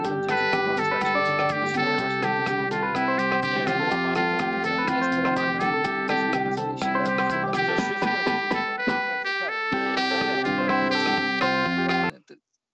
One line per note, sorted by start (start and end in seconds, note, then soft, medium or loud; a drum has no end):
0.04 0.46 G1 medium
0.04 1.50 G3 medium
0.04 0.28 G4 medium
0.04 kick medium
0.04 maracas medium
0.29 0.54 G4 medium
0.29 0.53 A4 medium
0.29 0.81 B4 loud
0.29 cross-stick medium
0.29 closed hi-hat soft
0.29 high conga medium
0.29 low conga medium
0.29 low agogo medium
0.29 maracas medium
0.52 0.94 G1 medium
0.52 0.76 G4 medium
0.52 0.78 G4 medium
0.52 kick medium
0.52 cross-stick medium
0.52 low conga medium
0.52 low agogo medium
0.52 maracas medium
0.66 high conga medium
0.77 1.02 G4 medium
0.77 0.90 A4 medium
0.77 1.03 A4 medium
0.77 closed hi-hat soft
0.77 low conga medium
0.77 maracas medium
0.91 1.14 B4 medium
1.01 1.83 G1 medium
1.01 1.96 G4 medium
1.01 1.54 A4 medium
1.01 kick medium
1.01 cross-stick medium
1.01 high conga medium
1.01 low agogo medium
1.01 maracas medium
1.15 1.38 D5 medium
1.25 1.97 D3 medium
1.25 closed hi-hat soft
1.25 maracas medium
1.38 1.62 D5 medium
1.38 cross-stick medium
1.38 low agogo medium
1.49 1.74 A3 medium
1.49 1.75 G4 medium
1.49 kick medium
1.49 maracas loud
1.62 1.86 G4 medium
1.62 high conga medium
1.74 1.99 B3 medium
1.74 2.26 A4 medium
1.74 closed hi-hat soft
1.74 high conga medium
1.74 low conga medium
1.74 low agogo medium
1.74 maracas medium
1.87 1.98 A4 medium
1.98 2.39 C2 medium
1.98 3.90 C3 medium
1.98 2.22 G4 medium
1.98 kick medium
1.98 maracas loud
2.22 2.94 C4 soft
2.22 2.71 G4 medium
2.22 2.46 A4 medium
2.22 cross-stick medium
2.22 closed hi-hat soft
2.22 high conga medium
2.22 low conga medium
2.22 low agogo medium
2.22 maracas medium
2.46 2.87 C2 medium
2.46 3.17 G3 medium
2.46 2.70 G4 medium
2.46 kick medium
2.46 cross-stick medium
2.46 low conga medium
2.46 low agogo medium
2.46 maracas medium
2.59 high conga medium
2.71 2.97 F4 medium
2.71 2.83 A4 medium
2.71 closed hi-hat soft
2.71 low conga medium
2.71 maracas medium
2.83 3.06 B4 medium
2.95 3.77 C2 medium
2.95 3.93 C4 medium
2.95 3.20 E4 medium
2.95 kick medium
2.95 cross-stick medium
2.95 low agogo medium
2.95 maracas medium
3.08 3.30 C5 medium
3.18 3.42 G3 medium
3.18 3.42 G4 medium
3.18 closed hi-hat soft
3.18 maracas medium
3.31 3.55 C5 medium
3.31 cross-stick medium
3.31 low agogo medium
3.43 3.66 D3 medium
3.43 3.68 G4 medium
3.43 kick medium
3.43 maracas medium
3.56 3.79 G4 medium
3.56 high conga medium
3.66 3.91 E3 medium
3.66 4.15 F4 medium
3.66 cross-stick medium
3.66 closed hi-hat soft
3.66 high conga medium
3.66 low conga medium
3.66 low agogo medium
3.66 maracas medium
3.80 3.91 A4 medium
3.91 4.33 F2 medium
3.91 5.36 F3 medium
3.91 4.16 C4 medium
3.91 4.15 G4 medium
3.91 muted clean electric guitar stroke medium
3.91 kick medium
3.91 maracas medium
4.15 4.63 C4 medium
4.15 4.61 F4 medium
4.15 4.39 A4 medium
4.15 cross-stick medium
4.15 closed hi-hat soft
4.15 high conga medium
4.15 low conga medium
4.15 low agogo medium
4.15 maracas medium
4.39 4.81 F2 medium
4.39 5.82 A3 medium
4.39 4.63 G4 medium
4.39 kick medium
4.39 cross-stick medium
4.39 low conga medium
4.39 low agogo medium
4.39 maracas medium
4.53 high conga medium
4.63 4.88 C4 medium
4.63 4.77 A4 medium
4.63 4.90 A4 medium
4.63 closed hi-hat soft
4.63 low conga medium
4.63 maracas medium
4.78 5.01 B4 medium
4.88 5.70 F2 medium
4.88 5.85 C4 medium
4.88 5.36 F4 medium
4.88 kick medium
4.88 cross-stick medium
4.88 low agogo medium
4.88 maracas medium
5.01 5.23 C5 medium
5.11 5.82 C3 medium
5.11 closed hi-hat soft
5.11 maracas medium
5.25 5.48 C5 medium
5.25 cross-stick medium
5.25 low agogo medium
5.36 5.61 G4 medium
5.36 muted clean electric guitar stroke medium
5.36 kick medium
5.36 maracas loud
5.48 5.72 G4 medium
5.59 5.85 D3 medium
5.59 6.09 A4 medium
5.59 closed hi-hat soft
5.59 high conga medium
5.59 low conga medium
5.59 low agogo medium
5.59 maracas medium
5.74 5.84 A4 medium
5.84 6.26 C2 medium
5.84 7.76 C3 medium
5.84 6.32 G3 medium
5.84 6.09 E4 medium
5.84 6.08 G4 medium
5.84 7.82 G4 medium
5.84 kick medium
5.84 maracas loud
6.08 7.76 E4 medium
6.08 6.55 G4 medium
6.08 6.32 A4 medium
6.08 cross-stick medium
6.08 closed hi-hat soft
6.08 high conga medium
6.08 low conga medium
6.08 low agogo medium
6.08 maracas medium
6.32 6.75 C2 medium
6.32 6.81 G3 medium
6.32 6.57 G4 medium
6.32 kick medium
6.32 cross-stick medium
6.32 low conga medium
6.32 low agogo medium
6.32 maracas medium
6.46 high conga medium
6.57 6.70 A4 medium
6.57 7.76 C5 medium
6.57 closed hi-hat soft
6.57 low conga medium
6.57 maracas medium
6.81 7.64 C2 medium
6.81 7.05 G3 medium
6.81 7.05 E4 medium
6.81 kick medium
6.81 cross-stick medium
6.81 low agogo medium
6.81 maracas medium
6.95 7.18 C5 medium
7.05 7.29 G3 medium
7.05 7.30 G4 medium
7.05 closed hi-hat soft
7.05 maracas medium
7.18 7.42 C5 medium
7.18 cross-stick medium
7.18 low agogo medium
7.29 7.54 E3 medium
7.29 7.42 E4 medium
7.29 kick medium
7.29 maracas medium
7.43 7.66 G4 medium
7.43 high conga medium
7.53 7.79 F3 medium
7.53 8.01 G4 medium
7.53 cross-stick medium
7.53 closed hi-hat soft
7.53 high conga medium
7.53 low conga medium
7.53 low agogo medium
7.53 maracas medium
7.68 7.77 A4 medium
7.78 7.88 G1 medium
7.78 7.87 G3 medium
7.78 7.87 A3 medium
7.78 7.87 B3 medium
7.78 7.87 G4 medium
7.78 7.87 A4 medium
7.78 7.87 B4 medium
7.78 kick medium
7.78 snare medium
7.78 high conga medium
7.78 low agogo medium
7.78 maracas medium
8.02 8.12 G1 medium
8.02 8.12 G3 medium
8.02 8.12 A3 medium
8.02 8.13 B3 medium
8.02 8.11 G4 medium
8.02 8.49 G4 medium
8.02 8.11 A4 medium
8.02 8.11 B4 medium
8.02 kick medium
8.02 snare medium
8.02 high conga medium
8.02 low agogo medium
8.02 maracas medium
8.26 8.37 G1 medium
8.26 8.35 G3 medium
8.26 8.36 A3 medium
8.26 8.35 B3 medium
8.26 8.35 G4 medium
8.26 8.35 A4 loud
8.26 8.35 B4 medium
8.26 kick medium
8.26 snare medium
8.26 high conga medium
8.26 low agogo medium
8.26 maracas medium
8.50 8.61 G1 medium
8.50 8.60 G3 medium
8.50 8.59 A3 medium
8.50 8.59 B3 medium
8.50 8.59 G4 medium
8.50 8.59 A4 medium
8.50 8.75 A4 medium
8.50 8.59 B4 medium
8.50 kick medium
8.50 snare medium
8.50 high conga medium
8.50 low agogo medium
8.50 maracas medium
8.78 9.22 B4 medium
8.87 8.97 G1 medium
8.87 8.95 G3 medium
8.87 8.95 A3 medium
8.87 8.95 B3 medium
8.87 8.96 G4 medium
8.87 8.96 A4 medium
8.87 8.96 B4 medium
8.87 kick medium
8.87 snare medium
8.87 high conga medium
8.87 low agogo medium
8.87 maracas medium
9.25 9.50 G4 medium
9.49 9.96 A4 loud
9.71 10.33 C2 medium
9.71 11.63 C3 medium
9.71 10.43 G3 medium
9.71 9.96 C4 medium
9.71 9.85 G4 medium
9.71 11.64 G4 medium
9.71 kick medium
9.71 crash medium
9.86 10.08 G4 medium
9.96 10.69 C4 medium
9.96 10.41 G4 loud
9.96 cross-stick medium
9.96 closed hi-hat medium
9.96 low agogo medium
10.11 10.33 A4 medium
10.21 kick loud
10.21 cross-stick medium
10.21 high conga medium
10.21 low agogo medium
10.35 10.57 G4 medium
10.44 11.27 G2 medium
10.44 10.91 G3 medium
10.44 10.70 F4 medium
10.44 closed hi-hat soft
10.44 low conga medium
10.58 10.69 C5 medium
10.68 11.18 C4 medium
10.68 10.90 E4 loud
10.68 10.93 C5 medium
10.68 kick medium
10.68 cross-stick medium
10.68 low agogo medium
10.82 high conga medium
10.91 11.63 G3 medium
10.91 11.37 G4 loud
10.91 11.17 A4 medium
10.91 closed hi-hat soft
11.06 cross-stick medium
11.06 high conga medium
11.06 low agogo medium
11.17 11.41 C4 medium
11.17 muted clean electric guitar stroke medium
11.17 kick medium
11.41 11.62 C2 medium
11.41 11.66 C4 medium
11.41 11.86 F4 medium
11.41 11.65 C5 medium
11.41 cross-stick medium
11.41 closed hi-hat soft
11.41 low conga medium
11.41 low agogo medium
11.65 12.10 F2 medium
11.65 12.10 F3 medium
11.65 11.90 C4 medium
11.65 11.78 F4 medium
11.65 kick medium
11.78 12.01 G4 medium
11.88 12.10 C4 medium
11.88 12.10 F4 medium
11.88 cross-stick medium
11.88 closed hi-hat soft
11.88 low agogo medium
12.03 12.10 A4 medium